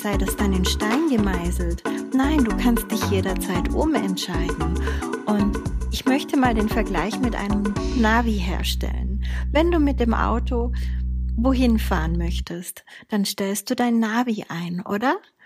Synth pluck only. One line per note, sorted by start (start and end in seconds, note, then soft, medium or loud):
0.13 0.33 A3 medium
0.13 0.33 C#4 medium
0.13 0.33 D4 medium
0.13 0.33 F#4 medium
0.39 0.77 B3 loud
0.39 0.77 C#4 medium
0.39 0.77 E4 medium
0.39 0.77 G4 loud
0.81 0.98 B3 medium
0.81 0.98 C#4 medium
0.81 0.98 E4 medium
0.81 0.98 G4 medium
1.18 1.38 A3 medium
1.18 1.38 C#4 medium
1.18 1.38 D#4 medium
1.18 1.38 F#4 medium
1.86 2.03 A3 medium
1.86 2.03 C#4 medium
1.86 2.03 D#4 medium
1.86 2.03 F#4 medium
2.23 2.43 A3 medium
2.23 2.43 C#4 medium
2.23 2.43 D#4 medium
2.23 2.43 F#4 medium
2.50 2.88 G3 medium
2.50 2.88 B3 medium
2.50 2.88 D4 medium
2.50 2.88 F#4 loud
2.91 3.08 G3 medium
2.91 3.09 B3 medium
2.91 3.09 D4 medium
2.91 3.09 F#4 medium
3.02 3.27 F#3 medium
3.02 3.27 A#3 medium
3.02 3.27 C#4 medium
3.02 3.27 E4 loud
3.28 3.48 F#3 medium
3.28 3.48 A#3 medium
3.28 3.48 C#4 medium
3.28 3.49 E4 medium
3.55 3.93 A3 medium
3.55 3.93 C#4 medium
3.55 3.93 D4 medium
3.55 3.93 F#4 loud
3.96 4.14 A3 medium
3.96 4.14 C#4 medium
3.96 4.14 D4 medium
3.96 4.14 F#4 medium
4.34 4.54 A3 medium
4.34 4.54 C#4 medium
4.34 4.54 D4 medium
4.34 4.54 F#4 medium
4.60 4.98 B3 medium
4.60 4.98 C#4 medium
4.60 4.98 E4 medium
4.60 4.99 G4 loud
5.02 5.19 B3 medium
5.02 5.19 C#4 medium
5.02 5.19 E4 medium
5.02 5.19 G4 medium
5.28 5.45 B3 medium
5.28 5.38 C#4 medium
5.28 5.45 E4 medium
5.28 5.46 G4 medium
5.39 5.64 A3 medium
5.39 5.64 C#4 medium
5.39 5.64 D#4 medium
5.39 5.64 F#4 loud
6.07 6.24 A3 medium
6.07 6.24 C#4 medium
6.07 6.24 D#4 medium
6.07 6.25 F#4 medium
6.44 6.64 A3 medium
6.44 6.64 C#4 medium
6.44 6.64 D#4 medium
6.44 6.64 F#4 medium
6.71 7.09 G3 medium
6.71 7.09 B3 medium
6.71 7.09 D4 medium
6.71 7.09 F#4 loud
7.12 7.30 G3 medium
7.12 7.30 B3 medium
7.12 7.30 D4 medium
7.12 7.30 F#4 medium
7.50 7.69 G3 medium
7.50 7.70 B3 medium
7.50 7.70 D4 medium
7.50 7.70 F#4 medium
7.76 12.41 A3 medium
7.76 12.41 C#4 medium
7.76 12.41 D#4 medium
7.76 12.42 F#4 loud